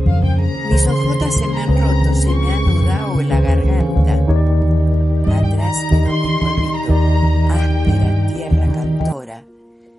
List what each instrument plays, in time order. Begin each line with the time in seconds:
Already playing: tine electric piano C#3 C#4 G#4 C5, string machine C#3 A#3 G#4
0.06 fingered electric bass F2, violin section F5, high conga, low conga
0.22 violin section G5, low conga
0.39 violin section A#5, muted conga
0.55 muted conga
0.69 fingered electric bass C#2, tine electric piano C#3 C#4 G#4 C5, high conga
0.88 fingered electric bass C#3, violin section C6
1.04 high conga
1.21 muted conga, high conga
1.36 high conga, low conga
1.54 violin section A#5
1.67 fingered electric bass C#2, tine electric piano C#3 C#4 G#4 B4, string machine G5, violin section A#5
1.76 tine electric piano C4
1.87 muted conga
2.01 high conga
2.28 violin section C6
2.34 violin section C#6, muted conga
2.50 muted conga
2.66 fingered electric bass F2, high conga, low conga
2.82 low conga
3.15 fingered electric bass C#3
3.29 fingered electric bass C#2, tine electric piano C#3 C#4 G#4 B4, high conga
3.38 tine electric piano C5
3.47 fingered electric bass D#2
3.64 fingered electric bass C#2, muted conga, high conga
3.80 tine electric piano F5 G#5, muted conga, high conga
3.95 fingered electric bass D2, tine electric piano C#5 F5, high conga, low conga
4.12 tine electric piano A#4 C#5
4.27 fingered electric bass D#2, tine electric piano D#3 D#4 G4 C#5, string machine D#3 D#4 G4, muted conga
4.36 tine electric piano D5
4.47 muted conga
4.62 high conga
4.94 muted conga
5.23 fingered electric bass G2, violin section D5 D#5, high conga, low conga
5.43 violin section G5, low conga
5.59 violin section A#5, muted conga
5.76 muted conga
5.90 fingered electric bass D#2, tine electric piano D#3 D#4 G4 D#5, high conga
6.07 fingered electric bass D#3, violin section C6
6.24 high conga
6.42 muted conga, high conga
6.58 high conga, low conga
6.74 violin section A#5
6.88 fingered electric bass D#2, tine electric piano D#3 D#4 G4 D5, violin section A#5, muted conga
7.07 muted conga
7.23 high conga
7.55 violin section G5, muted conga
7.70 muted conga
7.87 fingered electric bass G2, high conga, low conga
8.03 low conga
8.36 muted conga
8.51 fingered electric bass D#2, high conga
8.67 fingered electric bass D#3
8.84 muted conga, high conga
9.00 tine electric piano D#5 G5, high conga